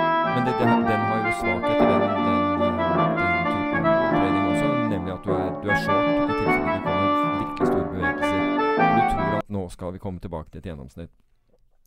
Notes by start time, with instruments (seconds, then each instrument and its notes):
Already playing: bandoneon E4 E5
0.23 grand piano A1 A2, bandoneon G4 G5
0.46 bandoneon A4 A5
0.61 grand piano A#1 A#2 D3 F3 A#3 F4
0.66 bandoneon A#4 A#5
0.85 bandoneon G4 G5
1.01 grand piano F1 F2
1.24 bandoneon F4 F5
1.40 grand piano A#1 A#2, bandoneon F4
1.44 bandoneon F5
1.62 bandoneon D4 D5
1.79 grand piano A#1 A#2 D3 A3 A#3 G4
1.99 bandoneon D4 D5
2.08 bandoneon E5
2.15 grand piano A#1 A#2, bandoneon D4 D5
2.57 grand piano A#1 A#2, bandoneon D4
2.61 bandoneon D5
2.78 grand piano F#1, bandoneon E4 E5
2.85 grand piano G1
2.90 grand piano G#1
2.95 grand piano A1 A2 D3 F3 A3 F4, bandoneon D4 D5
3.16 bandoneon F4 F5
3.33 grand piano A1 A2
3.44 bandoneon D4 D5
3.72 grand piano A1 A2, bandoneon C#4 C#5
3.83 bandoneon E4 E5
3.96 grand piano B1
4.01 grand piano C2
4.06 grand piano C#2
4.11 grand piano D2 D3 F3 A3 F4, bandoneon D4 D5
4.49 grand piano A1 A2
4.89 grand piano D2 D3
5.27 grand piano D2 D3 A3 C#4 F#4
5.68 grand piano A1 A2, bandoneon C#4 C#5
5.88 bandoneon D4 D5
6.06 grand piano D2 D3
6.28 bandoneon A4 A5
6.45 grand piano D2 D3 A3 B3 F#4, bandoneon F#4 F#5
6.66 bandoneon E4 E5
6.83 grand piano D2 D3, bandoneon D4 D5
7.23 grand piano D2 D3
7.60 grand piano G1 G2 D3 G3 B3 F#4
8.00 grand piano D2 D3, bandoneon C#4 C#5
8.21 bandoneon D4 D5
8.38 grand piano G1 G2
8.58 bandoneon A4 A5
8.77 grand piano A1 A2 C#3 A3 B3 E4, bandoneon G4 G5
8.99 bandoneon F#4 F#5
9.17 grand piano E1 E2, bandoneon E4 E5
9.37 bandoneon E5